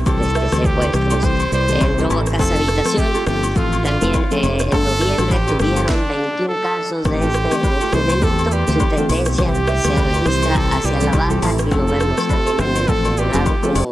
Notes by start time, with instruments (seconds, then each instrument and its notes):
Already playing: analog synth pad C4
0.06 fingered electric bass C2, analog synth pad C3 E4 G4, tine electric piano E3 G3 C4 G4, nylon-string guitar G4 C5, trumpet A4, kick, high agogo, shaker
0.22 shaker
0.35 nylon-string guitar C5 E5, cross-stick, shaker
0.52 fingered electric bass D2, tine electric piano E3 G3 C4 G4, cross-stick, high agogo, shaker
0.64 trumpet G4, kick, shaker
0.82 nylon-string guitar B4 D5, high agogo, shaker
0.93 fingered electric bass C2, tine electric piano E3 G3 C4 G4, trumpet G4, cross-stick, shaker
1.10 nylon-string guitar A4 C5, high agogo, shaker
1.22 tine electric piano E3 G3 C4 G4, nylon-string guitar G4 C5, trumpet C5, kick, shaker
1.40 high agogo, shaker
1.52 fingered electric bass C2, nylon-string guitar B4 D5, trumpet C5, shaker
1.69 tine electric piano E3 G3 C4 G4, nylon-string guitar A4 C5, shaker
1.81 fingered electric bass C2, kick, high agogo, low woodblock, shaker
1.98 tine electric piano E3 G3 C4 G4, nylon-string guitar F4 A4, shaker
2.10 fingered electric bass A1, nylon-string guitar E4 G4, high agogo, shaker
2.27 cross-stick, shaker
2.39 fingered electric bass F1, tine electric piano F3 A3 C4 A4, analog synth pad A3 F4, trumpet A4, kick, high agogo, shaker
2.55 nylon-string guitar F4 A4, shaker
2.68 nylon-string guitar A4 C5, cross-stick, shaker
2.85 tine electric piano F3 A3 C4 A4, cross-stick, high agogo, shaker
2.97 trumpet G4, kick, shaker
3.15 nylon-string guitar F4 A4, high agogo, shaker
3.26 fingered electric bass G1, tine electric piano F3 A3 C4 A4, nylon-string guitar F4 A4, trumpet G4, cross-stick, shaker
3.43 high agogo, shaker
3.55 fingered electric bass A1, tine electric piano F3 A3 C4 A4, trumpet F4, nylon-string guitar A4 C5, kick, shaker
3.73 high agogo, shaker
3.85 trumpet F4, nylon-string guitar B4 D5, shaker
4.01 fingered electric bass F1, tine electric piano F3 A3 C4 A4, nylon-string guitar A4 C5, shaker
4.14 kick, high agogo, low woodblock, shaker
4.31 tine electric piano F3 A3 C4 A4, nylon-string guitar F4 A4, shaker
4.43 fingered electric bass F1, nylon-string guitar B4 D5, high agogo, shaker
4.59 cross-stick, shaker
4.72 fingered electric bass G1, tine electric piano G3 A3 D4 A4, analog synth pad D4 G4, trumpet A4, nylon-string guitar A4 C5, kick, cross-stick, high agogo, shaker
4.88 shaker
5.01 nylon-string guitar C5 E5, cross-stick, shaker
5.18 fingered electric bass A1, tine electric piano G3 A3 D4 A4, cross-stick, high agogo, shaker
5.30 trumpet G4, kick, low woodblock, shaker
5.48 nylon-string guitar B4 D5, high agogo, shaker
5.59 fingered electric bass G1, tine electric piano G3 A3 D4 A4, trumpet G4, cross-stick, shaker
5.77 nylon-string guitar A4 C5, high agogo, shaker
5.89 trumpet D4, kick, snare
6.48 trumpet A4
7.05 fingered electric bass A1, tine electric piano E3 A3 C4 G4, analog synth pad A3 C4 G4, trumpet G4, kick, cross-stick, high agogo, shaker
7.22 nylon-string guitar F4 A4, shaker
7.34 nylon-string guitar A4 C5, cross-stick, shaker
7.51 tine electric piano E3 A3 C4 G4, cross-stick, high agogo, shaker
7.63 kick, low woodblock, shaker
7.81 nylon-string guitar F4 A4, high agogo, shaker
7.92 fingered electric bass C2, tine electric piano E3 A3 C4 G4, nylon-string guitar F4 A4, trumpet C5, cross-stick, shaker
8.10 high agogo, shaker
8.21 fingered electric bass E2, tine electric piano E3 A3 C4 G4, trumpet A4, nylon-string guitar A4 C5, kick, shaker
8.39 high agogo, shaker
8.51 trumpet G4, nylon-string guitar B4 D5, shaker
8.68 fingered electric bass D2, tine electric piano E3 A3 C4 G4, nylon-string guitar A4 C5, shaker
8.80 kick, high agogo, low woodblock, shaker
8.97 tine electric piano E3 A3 C4 G4, nylon-string guitar F4 A4, shaker
9.09 fingered electric bass B1, nylon-string guitar B4 D5, open hi-hat, high agogo, shaker
9.26 cross-stick, shaker
9.38 fingered electric bass C2, analog synth pad C3 E4, tine electric piano E3 G3 C4 G4, trumpet G4, nylon-string guitar G4 C5, kick, cross-stick, high agogo, shaker
9.55 shaker
9.67 nylon-string guitar C5 E5, cross-stick, shaker
9.84 fingered electric bass D2, tine electric piano E3 G3 C4 G4, cross-stick, high agogo, shaker
9.96 kick, low woodblock, shaker
10.14 nylon-string guitar B4 D5, high agogo, shaker
10.25 fingered electric bass C2, tine electric piano E3 G3 C4 G4, trumpet C5, cross-stick, shaker
10.42 nylon-string guitar A4 C5, high agogo, shaker
10.55 tine electric piano E3 G3 C4 G4, nylon-string guitar G4 C5, trumpet A4, kick, shaker
10.72 high agogo, shaker
10.84 fingered electric bass C2, trumpet G4, nylon-string guitar B4 D5, shaker
11.01 tine electric piano E3 G3 C4 G4, nylon-string guitar A4 C5, shaker
11.13 fingered electric bass C2, kick, high agogo, low woodblock, shaker
11.30 tine electric piano E3 G3 C4 G4, nylon-string guitar F4 A4, shaker
11.42 fingered electric bass A1, nylon-string guitar E4 G4, open hi-hat, high agogo, shaker
11.59 cross-stick, shaker
11.71 fingered electric bass F1, tine electric piano F3 A3 C4 A4, analog synth pad A3 F4, trumpet A4, kick, cross-stick, high agogo, shaker
11.88 nylon-string guitar F4 A4, shaker
12.01 nylon-string guitar A4 C5, cross-stick, shaker
12.17 tine electric piano F3 A3 C4 A4, cross-stick, high agogo, shaker
12.29 kick, low woodblock, shaker
12.47 nylon-string guitar F4 A4, high agogo, shaker
12.58 fingered electric bass G1, tine electric piano F3 A3 C4 A4, nylon-string guitar F4 A4, trumpet C5, cross-stick, shaker
12.76 high agogo, shaker
12.88 fingered electric bass A1, tine electric piano F3 A3 C4 A4, trumpet A4, nylon-string guitar A4 C5, kick, shaker
13.05 high agogo, shaker
13.17 trumpet G4, nylon-string guitar B4 D5, shaker
13.34 fingered electric bass F1, tine electric piano F3 A3 C4 A4, nylon-string guitar A4 C5, shaker
13.46 kick, high agogo, low woodblock, shaker
13.63 tine electric piano F3 A3 C4 A4, nylon-string guitar F4 A4, shaker
13.75 fingered electric bass F1, nylon-string guitar B4 D5, open hi-hat, high agogo, shaker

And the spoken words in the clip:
de este secuestros. En robo a casa habitación también eh, en noviembre tuvieron 21 casos de este, de este delito. Su tendencia se registra hacia la baja, aquí lo vemos también en el acumulado, cómo